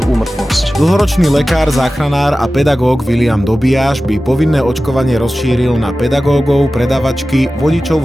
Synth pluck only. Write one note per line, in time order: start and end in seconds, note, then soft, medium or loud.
0.02 0.07 B3 loud
0.14 0.22 G4 medium
0.26 0.34 B4 medium
0.39 0.43 B4 medium
0.51 0.59 D5 loud
0.63 0.71 D5 loud
0.75 0.80 G4 medium
0.88 0.98 D4 medium
0.99 1.07 D4 medium
1.12 1.20 D5 loud
1.24 1.32 D4 medium
1.36 1.41 B3 loud
1.48 1.53 B3 loud
1.61 1.65 B3 medium
1.73 1.81 B3 loud
1.85 1.96 D5 medium
1.97 2.02 C4 medium
2.10 2.17 F4 medium
2.21 2.29 A4 medium
2.34 2.38 A4 medium
2.46 2.54 C5 loud
2.58 2.66 C5 loud
2.70 2.75 F4 medium
2.83 2.93 D4 medium
2.95 3.03 D4 medium
3.07 3.15 C5 loud
3.19 3.31 C4 loud
3.32 3.39 F5 medium
3.43 3.48 C4 loud
3.56 3.64 F4 medium
3.68 3.76 A4 medium
3.80 3.85 A4 medium
3.92 4.00 C5 loud
4.05 4.12 C5 loud
4.17 4.21 F4 medium
4.29 4.40 D4 medium
4.41 4.49 D4 medium
4.54 4.61 C5 loud
4.65 4.77 C4 loud
4.78 4.85 F5 medium
4.90 4.95 C4 loud
5.02 5.10 F4 medium
5.14 5.22 A4 medium
5.27 5.31 A4 medium
5.38 5.46 C5 loud
5.51 5.59 C5 loud
5.63 5.68 F4 medium
5.75 5.86 D4 medium
5.87 5.95 D4 medium
6.00 6.07 C5 loud
6.12 6.24 C4 loud
6.24 6.32 F5 medium
6.36 6.41 C4 loud
6.49 6.56 F4 medium
6.61 6.69 A4 medium
6.73 6.78 A4 medium
6.85 6.93 C5 medium
6.98 7.05 C5 loud
7.09 7.14 F4 medium
7.22 7.32 D4 medium
7.34 7.42 D4 medium
7.46 7.54 C5 loud
7.58 7.70 C4 medium
7.71 7.78 F5 medium
7.82 7.87 C4 loud
7.95 8.03 F4 medium